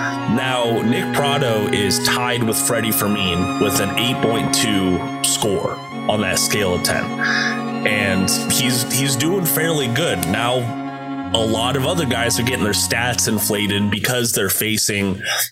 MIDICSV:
0, 0, Header, 1, 5, 480
1, 0, Start_track
1, 0, Key_signature, -5, "major"
1, 0, Tempo, 877193
1, 1318, Time_signature, 4, 2, 24, 8
1, 2750, Tempo, 896861
1, 5630, Tempo, 930233
1, 6590, Tempo, 1010101
1, 7393, End_track
2, 0, Start_track
2, 0, Title_t, "Violin"
2, 0, Program_c, 0, 40
2, 0, Note_on_c, 0, 83, 116
2, 116, Note_on_c, 0, 82, 104
2, 124, Note_off_c, 0, 83, 0
2, 344, Note_on_c, 0, 80, 118
2, 352, Note_off_c, 0, 82, 0
2, 1086, Note_on_c, 0, 83, 104
2, 1095, Note_off_c, 0, 80, 0
2, 1324, Note_on_c, 0, 87, 127
2, 1332, Note_off_c, 0, 83, 0
2, 2272, Note_on_c, 0, 85, 103
2, 2281, Note_off_c, 0, 87, 0
2, 2989, Note_off_c, 0, 85, 0
2, 2992, Note_on_c, 0, 84, 106
2, 3227, Note_on_c, 0, 85, 119
2, 3235, Note_off_c, 0, 84, 0
2, 3957, Note_on_c, 0, 87, 110
2, 3965, Note_off_c, 0, 85, 0
2, 4187, Note_on_c, 0, 89, 114
2, 4195, Note_off_c, 0, 87, 0
2, 4684, Note_on_c, 0, 90, 97
2, 4692, Note_off_c, 0, 89, 0
2, 4920, Note_off_c, 0, 90, 0
2, 5156, Note_on_c, 0, 78, 116
2, 5869, Note_on_c, 0, 80, 83
2, 5877, Note_off_c, 0, 78, 0
2, 6100, Note_on_c, 0, 84, 88
2, 6108, Note_off_c, 0, 80, 0
2, 6341, Note_on_c, 0, 82, 87
2, 6349, Note_off_c, 0, 84, 0
2, 7067, Note_off_c, 0, 82, 0
2, 7080, Note_on_c, 0, 82, 84
2, 7393, Note_off_c, 0, 82, 0
2, 7393, End_track
3, 0, Start_track
3, 0, Title_t, "Violin"
3, 0, Program_c, 1, 40
3, 0, Note_on_c, 1, 65, 82
3, 107, Note_off_c, 1, 65, 0
3, 110, Note_on_c, 1, 66, 80
3, 347, Note_on_c, 1, 68, 82
3, 356, Note_off_c, 1, 66, 0
3, 589, Note_off_c, 1, 68, 0
3, 599, Note_on_c, 1, 68, 81
3, 836, Note_off_c, 1, 68, 0
3, 840, Note_on_c, 1, 68, 79
3, 1311, Note_off_c, 1, 68, 0
3, 1329, Note_on_c, 1, 65, 89
3, 3215, Note_off_c, 1, 65, 0
3, 3231, Note_on_c, 1, 66, 84
3, 5132, Note_off_c, 1, 66, 0
3, 5151, Note_on_c, 1, 65, 81
3, 6076, Note_off_c, 1, 65, 0
3, 6095, Note_on_c, 1, 66, 67
3, 7046, Note_off_c, 1, 66, 0
3, 7064, Note_on_c, 1, 63, 59
3, 7393, Note_off_c, 1, 63, 0
3, 7393, End_track
4, 0, Start_track
4, 0, Title_t, "Viola"
4, 0, Program_c, 2, 41
4, 0, Note_on_c, 2, 61, 85
4, 352, Note_on_c, 2, 59, 80
4, 360, Note_off_c, 2, 61, 0
4, 834, Note_off_c, 2, 59, 0
4, 837, Note_on_c, 2, 59, 81
4, 1309, Note_off_c, 2, 59, 0
4, 1312, Note_on_c, 2, 61, 87
4, 3207, Note_off_c, 2, 61, 0
4, 3233, Note_on_c, 2, 58, 86
4, 5133, Note_off_c, 2, 58, 0
4, 5152, Note_on_c, 2, 61, 78
4, 7046, Note_off_c, 2, 61, 0
4, 7066, Note_on_c, 2, 60, 62
4, 7393, Note_off_c, 2, 60, 0
4, 7393, End_track
5, 0, Start_track
5, 0, Title_t, "Cello"
5, 0, Program_c, 3, 42
5, 0, Note_on_c, 3, 47, 83
5, 1294, Note_off_c, 3, 47, 0
5, 1317, Note_on_c, 3, 49, 90
5, 3209, Note_off_c, 3, 49, 0
5, 3230, Note_on_c, 3, 49, 92
5, 6076, Note_off_c, 3, 49, 0
5, 6093, Note_on_c, 3, 42, 68
5, 7063, Note_on_c, 3, 44, 64
5, 7070, Note_off_c, 3, 42, 0
5, 7393, Note_off_c, 3, 44, 0
5, 7393, End_track
0, 0, End_of_file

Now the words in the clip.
Now, Nick Pratto is tied with Freddy Fermin with an 8.2 score on that scale of 10 and he's he's doing fairly good. Now a lot of other guys are getting their stats inflated because they're facing